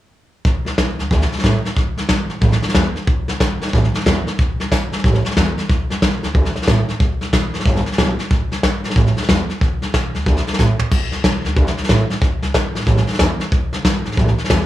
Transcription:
0.45 upright bass D2, kick, snare
0.65 upright bass F#2, snare
0.78 upright bass B1, kick, snare, hi-hat pedal
0.98 upright bass D2, snare
1.11 upright bass D2, kick, snare
1.21 snare
1.32 muted upright bass stroke, snare
1.38 snare
1.43 upright bass A2, kick, snare, hi-hat pedal
1.64 muted upright bass stroke, snare
1.76 upright bass A1, kick, snare
1.97 upright bass C#2, snare
2.09 upright bass G1, kick, snare, hi-hat pedal
2.29 upright bass A1, snare
2.41 upright bass A1, kick, snare
2.52 snare
2.62 muted upright bass stroke, snare
2.69 snare
2.75 upright bass E2, kick, snare, hi-hat pedal
2.95 muted upright bass stroke, snare
3.07 upright bass A1, kick, snare
3.28 upright bass C#2, snare
3.40 upright bass G1, kick, snare, hi-hat pedal
3.60 upright bass A1, snare
3.68 snare
3.73 upright bass A1, kick, snare
3.84 snare
3.94 muted upright bass stroke, snare
4.00 snare
4.06 upright bass E2, kick, snare, hi-hat pedal
4.27 muted upright bass stroke, snare
4.39 upright bass A1, kick, snare
4.60 upright bass C#2, snare
4.71 upright bass G1, kick, snare, hi-hat pedal
4.92 upright bass A1, snare
4.98 snare
5.04 upright bass A1, kick, snare
5.14 snare
5.25 muted upright bass stroke, snare
5.31 snare
5.36 upright bass E2, kick, snare, hi-hat pedal
5.58 muted upright bass stroke, snare
5.69 upright bass D2, kick, snare
5.90 upright bass F#2, snare
6.02 upright bass B1, kick, snare, hi-hat pedal
6.22 upright bass D2, snare
6.34 upright bass D2, kick, snare
6.45 snare
6.55 muted upright bass stroke, snare
6.62 snare
6.67 upright bass A2, kick, snare, hi-hat pedal
6.88 muted upright bass stroke, snare
7.00 upright bass G1, kick, snare
7.21 upright bass B1, snare
7.33 upright bass E1, kick, snare, hi-hat pedal
7.53 upright bass G1, snare
7.60 snare
7.65 upright bass G1, kick, snare
7.76 snare
7.86 muted upright bass stroke, snare
7.92 snare
7.98 upright bass B1, kick, snare, hi-hat pedal
8.19 muted upright bass stroke, snare
8.31 upright bass A1, kick, snare
8.51 upright bass C#2, snare
8.63 upright bass G1, kick, snare, hi-hat pedal
8.83 upright bass A1, snare
8.90 snare
8.96 upright bass A1, kick, snare
9.07 snare
9.16 muted upright bass stroke, snare
9.23 snare
9.29 upright bass E2, kick, snare, hi-hat pedal
9.49 muted upright bass stroke, snare
9.61 upright bass D2, kick, snare
9.82 upright bass F#2, snare
9.94 upright bass B1, kick, snare, hi-hat pedal
10.14 upright bass D2, snare
10.26 upright bass D2, kick, snare
10.37 snare
10.47 muted upright bass stroke, snare
10.53 snare
10.59 upright bass A2, kick, snare, hi-hat pedal
10.79 muted upright bass stroke, floor tom
10.91 upright bass D2, kick, snare, crash
11.11 upright bass F#2, snare
11.24 upright bass B1, kick, snare, hi-hat pedal
11.44 upright bass D2, snare
11.56 upright bass D2, kick, snare
11.67 snare
11.77 muted upright bass stroke, snare
11.83 snare
11.89 upright bass A2, kick, snare, hi-hat pedal
12.10 muted upright bass stroke, snare
12.21 upright bass A1, kick, snare
12.42 upright bass C#2, snare
12.54 upright bass G1, kick, snare, hi-hat pedal
12.74 upright bass A1, snare
12.81 snare
12.86 upright bass A1, kick, snare
12.97 snare
13.06 muted upright bass stroke, snare
13.13 snare
13.19 upright bass E2, kick, snare, hi-hat pedal
13.39 muted upright bass stroke, snare
13.52 upright bass A1, kick, snare
13.73 upright bass C#2, snare
13.85 upright bass G1, kick, snare, hi-hat pedal
14.05 upright bass A1, snare
14.12 snare
14.17 upright bass A1, kick, snare
14.28 snare
14.38 muted upright bass stroke, snare
14.44 snare
14.50 upright bass E2, kick, snare, hi-hat pedal

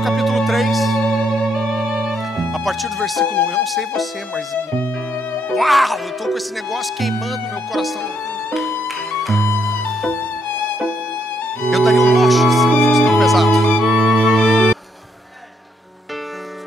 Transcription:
Already playing: cello A2, viola C#5, violin C#5 A5
0.69 viola C#5
1.52 viola D5, violin A5
2.18 viola E5
2.36 cello E2, violin G#5
3.16 viola E4, violin B4
3.95 viola E4, violin B4 E5
4.72 cello B2, violin D#5
5.49 viola F#4, violin B4
6.24 viola F#4, violin B4
6.61 violin G#5
6.99 cello A2, violin F#5
7.57 violin G#5
7.74 viola D#4, violin B4
8.15 violin A5
8.52 viola D#4, violin B4 B5
9.11 violin C#6
9.27 cello G#2, violin B5
9.84 violin A5
10.03 viola E4, violin B4
10.44 violin G#5
10.80 viola E4, violin B4 G#5
11.41 violin A5
11.58 cello B2, viola F#4, violin G#4 B5
12.15 violin C#6
12.34 viola E4, violin G#4
12.71 viola D4, violin D6
13.07 cello G#2, viola E4, violin B5
13.64 violin D6
13.81 cello A2, viola E4, violin A4 C#6
14.39 violin D6
14.57 viola F#4

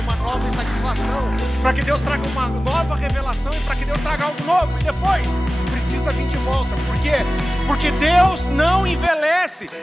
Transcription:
Already playing: detuned saw bass A1, felt piano A3 C4 E4 G4
0.10 kick, open hi-hat
0.32 detuned saw bass G1, felt piano A3 C4 E4 G4
0.53 snare, open hi-hat
0.96 felt piano A3 C4 E4 G4, open hi-hat
1.19 detuned saw bass A1
1.38 detuned saw bass C2, felt piano A3 C4 E4 B4, open hi-hat
1.81 snare, open hi-hat
2.02 felt piano A3 C4 E4, snare
2.07 felt piano G4
2.24 snare, open hi-hat
2.67 snare, open hi-hat
3.09 detuned saw bass E1, violin section E4 B4 F#5 B5, kick, open hi-hat
3.33 closed hi-hat
3.52 open hi-hat
3.95 snare, open hi-hat
4.19 snare
4.38 snare, open hi-hat
4.61 detuned saw bass B1
4.81 kick, open hi-hat
5.05 snare
5.23 felt piano F#3 B3 E4 F#4, open hi-hat
5.46 felt piano F#3 B3 E4 F#4, snare
5.67 detuned saw bass B1, snare, open hi-hat
5.87 felt piano F#3 B3 E4, closed hi-hat
5.92 felt piano F#4
6.10 open hi-hat
6.34 snare
6.53 kick, open hi-hat
6.77 snare
6.96 kick, open hi-hat
7.18 detuned saw bass F#1, felt piano F#3 B3 E4 F#4
7.39 snare, open hi-hat
7.81 felt piano F#3 B3 E4 F#4, open hi-hat
8.04 detuned saw bass B1
8.23 felt piano F#3 B3 E4 B4, kick, open hi-hat
8.67 open hi-hat
8.87 felt piano F#3 B3 E4, closed hi-hat
8.92 felt piano F#4

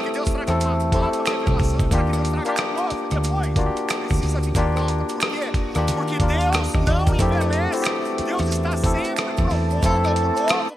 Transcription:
Already playing: tine electric piano A3 C4 E4 F#4 G4 A4
0.14 maracas
0.27 muted fingered electric bass stroke, kick, closed hi-hat
0.47 fingered electric bass E2, tine electric piano A3 C4 E4 A4, cross-stick, closed hi-hat, maracas
0.60 closed hi-hat, maracas
0.80 maracas
0.92 tine electric piano A3 C4 E4 G4, kick, closed hi-hat
1.03 tine electric piano A4
1.13 closed hi-hat, maracas
1.26 finger snap, cross-stick, closed hi-hat, maracas
1.46 fingered electric bass C2, kick, cross-stick, maracas
1.59 fingered electric bass C2, kick, open hi-hat, maracas
1.79 kick, maracas
1.91 fingered electric bass D#2, tine electric piano A#3 D4 F4 G4, kick, closed hi-hat, maracas
2.13 cross-stick, maracas
2.25 closed hi-hat
2.45 tine electric piano A#3 D4 F4 G4, closed hi-hat, maracas
2.56 finger snap, cross-stick, closed hi-hat, maracas
2.77 maracas
2.90 muted fingered electric bass stroke, closed hi-hat
3.11 fingered electric bass D2, cross-stick, closed hi-hat, maracas
3.23 closed hi-hat, maracas
3.43 maracas
3.56 tine electric piano A#3 D4 F4 F#4, kick, closed hi-hat
3.66 tine electric piano G4
3.76 closed hi-hat, maracas
3.89 finger snap, cross-stick, closed hi-hat, maracas
4.09 fingered electric bass D2, kick, cross-stick, maracas
4.22 fingered electric bass D2, open hi-hat, maracas
4.43 maracas
4.55 fingered electric bass D#2, tine electric piano A#3 D4 F4, kick, closed hi-hat, maracas
4.59 tine electric piano G4
4.76 cross-stick, maracas
4.88 closed hi-hat
5.09 closed hi-hat, maracas
5.20 finger snap, cross-stick, closed hi-hat, maracas
5.42 maracas
5.54 muted fingered electric bass stroke, kick, closed hi-hat
5.75 fingered electric bass D#2, tine electric piano A#3 D4 F4 G4, cross-stick, closed hi-hat, maracas
5.88 fingered electric bass D#3, closed hi-hat, maracas
6.07 maracas
6.20 fingered electric bass D#2, tine electric piano A#3 D4 F4 A#4, kick, closed hi-hat
6.40 closed hi-hat, maracas
6.53 finger snap, cross-stick, closed hi-hat, maracas
6.73 fingered electric bass D#2, tine electric piano G4 D#5, kick, cross-stick, maracas
6.86 fingered electric bass D#2, tine electric piano F4 D5, kick, closed hi-hat, maracas
7.07 tine electric piano D4 A#4, kick, closed hi-hat, maracas
7.19 fingered electric bass F2, woodwind section E3 E4 G4 A5, tine electric piano A3 C4 E4 G4, kick, closed hi-hat, maracas
7.41 cross-stick, maracas
7.53 closed hi-hat
7.72 tine electric piano A3 C4 E4 F#4, closed hi-hat, maracas
7.82 tine electric piano G4, finger snap, closed hi-hat, maracas
7.87 cross-stick
8.05 maracas
8.18 muted fingered electric bass stroke, closed hi-hat
8.38 fingered electric bass E2, cross-stick, closed hi-hat, maracas
8.51 closed hi-hat, maracas
8.71 maracas
8.84 tine electric piano A3 C4 E4 A4, kick, closed hi-hat
9.04 closed hi-hat, maracas
9.16 finger snap, cross-stick, closed hi-hat, maracas
9.37 fingered electric bass E2, kick, cross-stick, maracas
9.50 fingered electric bass E2, open hi-hat, maracas
9.70 maracas
9.82 fingered electric bass F2, tine electric piano A3 C4 E4 A4, kick, closed hi-hat, maracas
10.04 cross-stick, maracas
10.16 closed hi-hat
10.36 closed hi-hat, maracas
10.48 finger snap, cross-stick, closed hi-hat, maracas

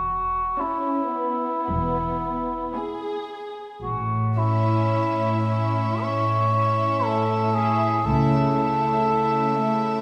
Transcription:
Already playing: double bass section E1, cello section E2, cor anglais F#4
0.60 violin section C#4 A5, viola section C#4, cor anglais E4
1.14 violin section B3
1.69 double bass section E1, cello section E2
2.75 viola section B3, violin section G#4 G#5
3.83 double bass section A1, cello section A2, cor anglais F#4
4.37 viola section C#4, cor anglais E4, violin section E4 E5
4.92 cello section A2
5.46 viola section C#4, violin section E4 E5
6.02 cello section A2, cor anglais C#5
6.54 viola section C#4, violin section E4 E5
7.05 cello section A2, cor anglais A4
7.54 viola section C#4, violin section E4 E5, cor anglais G#4
8.05 double bass section C#2, cello section C#3, viola section A3, violin section E4 E5, cor anglais A4
8.57 viola section A3, violin section E4 E5
9.09 cello section C#3
9.60 viola section A3, violin section E4 E5

